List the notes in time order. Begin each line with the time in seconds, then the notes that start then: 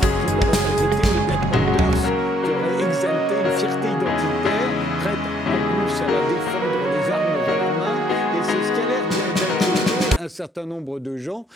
Already playing: C#3 F#3 G#3 C#4 F#4
0.02 F#1 F#3 G#3 C#4 G#4, kick, closed hi-hat
0.28 F#1, muted clean electric guitar stroke, closed hi-hat
0.42 G#3, kick
0.53 F#1, snare, closed hi-hat, tambourine
0.67 F#3
0.78 F#1, muted clean electric guitar stroke, closed hi-hat
0.92 G#3, closed hi-hat
1.03 F#1, kick, snare
1.17 G#3
1.29 F#1, muted clean electric guitar stroke, high tom
1.43 F#3, high tom
1.53 F#1 F#3 G#3 C#4 F#4, muted clean electric guitar stroke, mid tom
1.68 G#3
1.79 E1 F#3, floor tom
1.93 floor tom
2.03 C#3 F#3 A#3 C#4 F#4 A#4
2.43 F#3 A#3 C#4 F#4 A#4
2.56 B4
2.81 C#5
3.07 D#5
3.32 C#5
3.44 F#3 A#3 C#4 F#4 A#4
3.57 F#4
3.82 G#4
4.06 E2 E3 G#3 C#4 D#4 E4 G#4 D#5
4.45 E2 G#3 C#4 D#4 E4 G#4
5.46 E2 G#3 C#4 D#4 E4 G4
5.53 G#4
5.60 G#4
6.07 D#3 F#3 A#3 D#4 F#4 A#4
6.46 F#3 A#3 D#4 F#4 A#4
6.60 B4
6.86 C#5
7.10 D#5
7.35 C#5
7.47 F#3 A#3 D#4 F#4 A#4
7.60 F#4
7.86 G#4
8.09 G#3 B3 D#4 F#4 G#4
8.48 G#3 B3 D#4 F#4 G#4
9.10 snare
9.36 snare
9.49 G#3 B3 D#4 F#4 A#4
9.61 F#4, snare
9.75 snare
9.86 snare
10.00 snare
10.10 F#1 C#3 F#3 A#3 C#4 F#4 A#4, kick, closed hi-hat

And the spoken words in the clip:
qui ne l'aurait pas été, ou les Black Panthers, qui aurait exalté une fierté identitaire, prête en plus à la défendre les armes à la main. Et c'est ce qui a l'air d'inquiéter un certain nombre de gens,